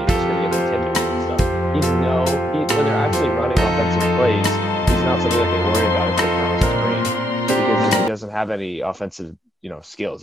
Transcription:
Already playing: F4 G4 A#4 C5
0.07 F2 F4 G4 A4, kick, closed hi-hat
0.51 F4 G4 C5, closed hi-hat
0.74 E2
0.94 F4 G4 A4, cross-stick, closed hi-hat
1.38 F2 F4 G4 C5, kick, closed hi-hat
1.82 F4 G4 A4, closed hi-hat
2.26 F4 G4 C5, closed hi-hat
2.69 A2 F4 G4 A4, cross-stick, closed hi-hat
3.13 E2 F4 G4 C5, closed hi-hat
3.56 F2 F3 D#4 F4 A4 D#5 A5 C6, kick, closed hi-hat
3.99 C4 D#4 F4 A4, closed hi-hat
4.22 G2
4.44 D#4 F4 A4, cross-stick, closed hi-hat
4.87 F2 C4 D#4 F4 A4, kick, closed hi-hat
5.31 D#4 F4 A4, closed hi-hat
5.74 C4 D#4 F4 C5, closed hi-hat
6.17 D#4 F4 A4, cross-stick, closed hi-hat
6.61 A#2 C4 D4 A#4 D5 A#5, kick, closed hi-hat
7.05 A#2, closed hi-hat
7.48 C4 D4 G4, closed hi-hat
7.70 A2
7.91 C4 D4 A#4, cross-stick, closed hi-hat

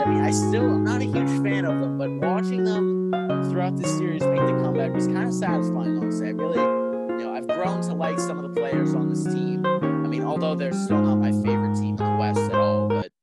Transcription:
Already playing: G#4
0.05 G#2 D#4 F#4
0.42 F#4
0.60 D#4 F#4
0.96 B4
1.13 C#3 C#4 F4 B4 F5
1.51 B4
1.69 C#4 D#5
2.05 B4
2.22 F#3 F#4 C#5
2.58 F#4
2.75 F#4
3.13 F5
3.29 C#3 D#5
3.84 D#3 C#5
4.20 C#3 C5
4.38 C3 F#3 D#4 C5
4.42 A#4
4.75 A#4
4.94 F#3 D#4
5.47 F3 A3 D#4
5.86 D#4
6.01 A3 D#4
6.39 C5
6.55 A#3 F4 G#4 C5
6.93 G#4
7.09 F4
7.49 D#5
7.64 F3 G#4
8.04 C#5
8.18 F4
8.57 A#4
8.72 D#3 F#3 C#4
9.26 F#3
9.64 C5
9.81 D#3 A#3 C#4 G4 C#5
10.18 G4
10.36 F3
10.71 G3
10.89 G#2 G#3 D#4 F4 C5
11.44 G#2 A#4
11.99 G#2 G#4
12.36 A#4
12.52 G#2 C5
12.90 A#4

